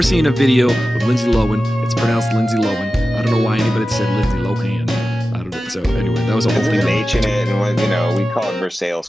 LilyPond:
<<
  \new Staff \with { instrumentName = "Soprano saxophone" } { \time 9/8 \key bes \dorian \tempo 4. = 62 bes'4 ees''8 des''4. f''4 ees''8~ | ees''8 cis''8 b'2 r4. | bes'4 ees''8 des''8 c''8 c''8 des''4 bes'8 | }
  \new Staff \with { instrumentName = "Tine electric piano" } { \time 9/8 \key bes \dorian <bes des' g'>1~ <bes des' g'>8 | <cis' dis' b'>1~ <cis' dis' b'>8 | <bes des' g'>1~ <bes des' g'>8 | }
  \new Staff \with { instrumentName = "Twelve-string acoustic guitar" } { \time 9/8 \key bes \dorian r8 g'8 ees'8 des'4 r8 des'4 c'8 | r8 fis'8 dis'8 cis'4 r8 cis'4 b8 | r8 g'8 ees'8 des'4 r8 des'4 c'8 | }
  \new Staff \with { instrumentName = "Picked electric bass" } { \clef bass \time 9/8 \key bes \dorian bes,2 bes,2 r8 | ais,4. ais,8 ais,2 r8 | bes,2 bes,2 r8 | }
  \new DrumStaff \with { instrumentName = "Drums" } \drummode { \time 9/8 <hh bd>8 hh8 <hh sn>8 hh8 <hh bd>8 hh8 <hh sn>8 hh8 hh8 | <hh bd>8 hh8 <hh sn>8 <hh sn>8 <hh bd>8 hh8 <hh sn>8 hh8 hh8 | <hh bd>8 hh8 <hh sn>8 hh8 <hh bd>8 hh8 <hh sn>8 hh8 hh8 | }
>>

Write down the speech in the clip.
seeing a video with Lindsay Lohan. It's pronounced Lindsay Lohan. I don't know why anybody said Lindsay Lohan. I don't know. So anyway, that was a whole thing. an H in it, and what you know, we call it Versailles,